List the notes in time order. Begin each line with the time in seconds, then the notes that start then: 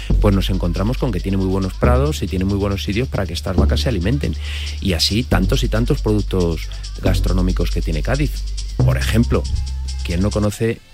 0.10 G1, shaker
0.21 shaker
0.32 shaker
0.43 shaker
0.53 shaker
0.64 shaker
0.75 shaker
0.86 shaker
0.97 shaker
1.08 shaker
1.19 shaker
1.30 shaker
1.40 shaker
1.51 shaker
1.62 shaker
1.73 shaker
1.84 D2, shaker
1.95 shaker
2.06 shaker
2.16 shaker
2.27 shaker
2.38 shaker
2.49 shaker
2.60 shaker
2.71 shaker
2.92 shaker
3.03 shaker
3.14 shaker
3.25 shaker
3.36 shaker
3.47 shaker
3.58 D2, shaker
3.69 shaker
3.79 shaker
3.90 shaker
4.01 shaker
4.12 shaker
4.23 shaker
4.34 shaker
4.45 shaker
4.56 shaker
4.66 shaker
4.77 shaker
4.88 shaker
4.99 shaker
5.10 shaker
5.21 shaker
5.32 G1, shaker
5.43 shaker
5.53 shaker
5.64 shaker
5.75 shaker
5.86 shaker
5.97 shaker
6.08 shaker
6.19 shaker
6.40 shaker
6.51 shaker
6.62 shaker
6.73 shaker
6.84 shaker
6.95 shaker
7.06 G1, shaker
7.16 shaker
7.27 shaker
7.38 shaker
7.49 shaker
7.60 shaker
7.71 shaker
7.82 shaker
7.93 shaker
8.03 shaker
8.14 shaker
8.25 shaker
8.36 shaker
8.47 shaker
8.58 shaker
8.69 shaker
8.79 C2, shaker
8.90 shaker
9.01 shaker
9.12 shaker
9.23 shaker
9.34 shaker
9.45 shaker
9.56 shaker
9.67 shaker
9.88 shaker
9.99 shaker
10.10 shaker
10.21 shaker
10.32 shaker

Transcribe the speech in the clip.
pues nos encontramos con que tiene muy buenos prados y tiene muy buenos sitios para que estas vacas se alimenten. Y así tantos y tantos productos gastronómicos que tiene Cádiz. Por ejemplo, ¿quién no conoce